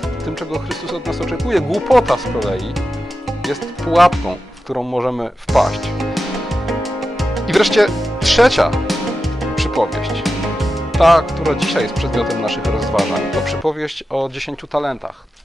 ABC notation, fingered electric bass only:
X:1
M:4/4
L:1/16
Q:1/4=88
K:Ab
V:1 name="Fingered electric bass" clef=bass
^G,,,2 z G,,, z2 G,,,2 z ^G,, z G,,, z B,,, B,,, =A,,, | z3 A,,, z2 A,,,2 z8 | A,,,2 A,,,2 z2 A,,,2 z2 B,,,2 z2 =A,,,2 | A,,,2 A,,,2 z2 C,,2 z2 A,,,2 A,,,2 =D,,2 |
D,,2 D,,2 z2 C,,2 z2 D,,2 z2 _G,,,2 |]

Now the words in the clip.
tym, czego Chrystus od nas oczekuje. Głupota z kolei jest pułapką, w którą możemy wpaść. I wreszcie trzecia przypowieść ta, która dzisiaj jest przedmiotem naszych rozważań, to przypowieść o dziesięciu talentach.